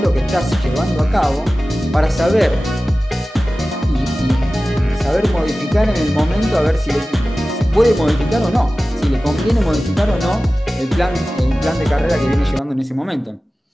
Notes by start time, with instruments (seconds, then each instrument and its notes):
Already playing: tine electric piano F#3 A#3 C#4 D#4 F4, violin section D#5
0.05 fingered electric bass D#2, kick, closed hi-hat, tambourine
0.17 clean electric guitar F#4 C#5 D#5 G#5, tambourine
0.28 tine electric piano F#3 A#3 C#4 D#4 F5, open hi-hat, tambourine
0.41 fingered electric bass A#1, closed hi-hat, tambourine
0.52 muted clean electric guitar stroke, kick, snare, closed hi-hat, tambourine
0.64 fingered electric bass D#2, tine electric piano F#3 A#3 C#4 D#4 F#4, clean electric guitar F#4 C#5 D#5 F5, tambourine
0.75 fingered electric bass A#1, open hi-hat, tambourine
0.88 closed hi-hat, tambourine
0.99 fingered electric bass F#2, kick, closed hi-hat, tambourine
1.12 tambourine
1.22 fingered electric bass D#2, horn section A#3, clean electric guitar F#4 C#5 D#5 F5, kick, open hi-hat, tambourine
1.35 tine electric piano F#3 A#3 C#4 D#4 F4, horn section A#3, closed hi-hat, tambourine
1.46 tine electric piano F#3 A#3 C#4 D#4 F4, muted clean electric guitar stroke, kick, snare, closed hi-hat, tambourine
1.58 tine electric piano F#3 A#3 C#4 D#4 G#4, clean electric guitar F#4 C#5 D#5 F5, tambourine
1.70 fingered electric bass A#1, open hi-hat, tambourine
1.82 fingered electric bass D#2, closed hi-hat, tambourine
1.94 fingered electric bass B1, violin section D#5, kick, closed hi-hat, tambourine
2.06 clean electric guitar A#4 B4 C#5 D#5, tambourine
2.17 tine electric piano A#3 B3 C#4 D#4 F#4, open hi-hat, tambourine
2.30 fingered electric bass F#2, closed hi-hat, tambourine
2.40 muted clean electric guitar stroke, kick, snare, closed hi-hat, tambourine
2.53 fingered electric bass B1, tine electric piano A#3 B3 C#4 D#4 F#4, clean electric guitar A#4 B4 C#5 D#5, tambourine
2.64 fingered electric bass B1, horn section F#4, open hi-hat, tambourine
2.77 closed hi-hat, tambourine
2.88 kick, closed hi-hat, tambourine
3.00 tambourine
3.11 fingered electric bass B1, clean electric guitar G#4 A#4 B4 F#5, open hi-hat, tambourine
3.24 closed hi-hat, tambourine
3.35 tine electric piano F#3 A#3 C#4 D#4 F4, muted clean electric guitar stroke, kick, snare, closed hi-hat, tambourine
3.47 clean electric guitar G#4 A#4 B4 D#5, tambourine
3.58 fingered electric bass D#2, clean electric guitar F#4 C#5 D#5 F5, open hi-hat, tambourine
3.71 tine electric piano F#3 A#3 C#4 D#4 F4, closed hi-hat, tambourine
3.83 fingered electric bass D#2, kick, closed hi-hat, tambourine
3.95 clean electric guitar F#4 C#5 D#5 F5, tambourine
4.06 tine electric piano F#3 A#3 C#4 D#4 F5, open hi-hat, tambourine
4.19 fingered electric bass A#1, closed hi-hat, tambourine
4.29 horn section A#4, muted clean electric guitar stroke, kick, snare, closed hi-hat, tambourine
4.42 fingered electric bass D#2, tine electric piano F#3 A#3 C#4 D#4 F#4, clean electric guitar F#4 C#5 D#5 F5, tambourine
4.54 fingered electric bass A#1, horn section G#4, open hi-hat, tambourine
4.66 closed hi-hat, tambourine
4.77 fingered electric bass F#2, kick, closed hi-hat, tambourine
4.90 tambourine
5.00 fingered electric bass D#2, clean electric guitar F#4 C#5 D#5 F#5, kick, open hi-hat, tambourine
5.12 tine electric piano F#3 A#3 C#4 D#4 F4, closed hi-hat, tambourine
5.24 tine electric piano F#3 A#3 C#4 D#4 F4, muted clean electric guitar stroke, kick, snare, closed hi-hat, tambourine
5.36 tine electric piano F#3 A#3 C#4 D#4 G#4, clean electric guitar F#4 C#5 D#5 F5, tambourine
5.48 open hi-hat, tambourine
5.60 closed hi-hat, tambourine
5.71 fingered electric bass B1, kick, closed hi-hat, tambourine
5.84 clean electric guitar A#4 B4 C#5 D#5, tambourine
5.95 tine electric piano A#3 B3 C#4 D#4 F#4, open hi-hat, tambourine
6.07 fingered electric bass F#2, closed hi-hat, tambourine
6.18 muted clean electric guitar stroke, kick, snare, closed hi-hat, tambourine
6.30 fingered electric bass B1, tine electric piano A#3 B3 C#4 D#4 F#4, clean electric guitar A#4 B4 C#5 D#5, tambourine
6.42 fingered electric bass B1, horn section F#4, open hi-hat, tambourine
6.55 closed hi-hat, tambourine
6.66 kick, closed hi-hat, tambourine
6.79 tambourine
6.89 fingered electric bass B1, horn section C#4, clean electric guitar G#4 A#4 B4 F#5, open hi-hat, tambourine
7.02 closed hi-hat, tambourine
7.13 tine electric piano F#3 A#3 C#4 D#4 F4, muted clean electric guitar stroke, kick, snare, closed hi-hat, tambourine
7.25 clean electric guitar G#4 A#4 B4 F5, tambourine
7.36 fingered electric bass D#2, horn section A#3, clean electric guitar F#4 C#5 D#5 F5, open hi-hat, tambourine
7.49 tine electric piano F#3 A#3 C#4 D#4 F4, closed hi-hat, tambourine
7.61 fingered electric bass D#2, kick, closed hi-hat, tambourine
7.72 clean electric guitar F#4 C#5 D#5 F5, snare, tambourine
7.84 tine electric piano F#3 A#3 C#4 D#4 F5, open hi-hat, tambourine
7.97 fingered electric bass A#1, closed hi-hat, tambourine
8.07 muted clean electric guitar stroke, kick, snare, closed hi-hat, tambourine
8.19 fingered electric bass D#2, tine electric piano F#3 A#3 C#4 D#4 F#4, clean electric guitar F#4 C#5 D#5 G#5, tambourine
8.31 fingered electric bass A#1, open hi-hat, tambourine
8.44 closed hi-hat, tambourine
8.55 kick, closed hi-hat, tambourine
8.68 tambourine
8.78 fingered electric bass A#1, tine electric piano F#3 A#3 C#4 D#4 G#4, horn section A#3, clean electric guitar F#4 C#5 D#5 F#5, kick, open hi-hat, tambourine
8.91 tine electric piano F#3 A#3 C#4 D#4 F4, horn section A#3, closed hi-hat, tambourine
9.02 muted clean electric guitar stroke, kick, snare, closed hi-hat, tambourine
9.14 clean electric guitar F#4 C#5 D#5 F5, tambourine
9.25 fingered electric bass D#2, tine electric piano A#3 B3 C#4 D#4 G#4, open hi-hat, tambourine
9.38 fingered electric bass A#1, snare, closed hi-hat, tambourine
9.49 fingered electric bass B1, violin section C#5, kick, closed hi-hat, crash, tambourine
9.61 clean electric guitar A#4 B4 C#5 D#5, tambourine
9.73 tine electric piano A#3 B3 C#4 D#4 F#4, open hi-hat, tambourine
9.86 fingered electric bass F#2, closed hi-hat, tambourine
9.96 muted clean electric guitar stroke, kick, snare, closed hi-hat, tambourine
10.09 fingered electric bass B1, tine electric piano A#3 B3 C#4 D#4 F#4, clean electric guitar A#4 B4 C#5 D#5, tambourine
10.20 fingered electric bass B1, horn section F#4, open hi-hat, tambourine
10.33 closed hi-hat, tambourine
10.44 kick, closed hi-hat, tambourine
10.56 tambourine
10.67 fingered electric bass B1, clean electric guitar G#4 A#4 B4 F#5, open hi-hat, tambourine
10.80 closed hi-hat, tambourine
10.91 tine electric piano F#3 A#3 C#4 D#4 F4, muted clean electric guitar stroke, kick, snare, closed hi-hat, tambourine
11.03 clean electric guitar G#4 A#4 B4 D#5, tambourine
11.14 fingered electric bass D#2, clean electric guitar F#4 C#5 D#5 F5, open hi-hat, tambourine
11.27 tine electric piano F#3 A#3 C#4 D#4 F4, closed hi-hat, tambourine
11.38 fingered electric bass D#2, kick, closed hi-hat, tambourine
11.50 clean electric guitar F#4 C#5 D#5 G#5, tambourine
11.62 tine electric piano F#3 A#3 C#4 D#4 F5, open hi-hat, tambourine
11.75 fingered electric bass A#1, closed hi-hat, tambourine
11.85 horn section A#4, kick, snare, closed hi-hat, tambourine
11.97 fingered electric bass D#2, tine electric piano F#3 A#3 C#4 D#4 F#4, clean electric guitar F#4 C#5 D#5 G#5, tambourine
12.09 fingered electric bass A#1, horn section G#4, open hi-hat, tambourine
12.22 closed hi-hat, tambourine
12.33 fingered electric bass F#2, kick, closed hi-hat, tambourine
12.45 tambourine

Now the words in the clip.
lo que está llevando a cabo para saber y, mm, saber modificar en el momento a ver si, eh, si puede modificar o no, si le conviene modificar o no el plan, el plan de carrera que viene llevando en ese momento.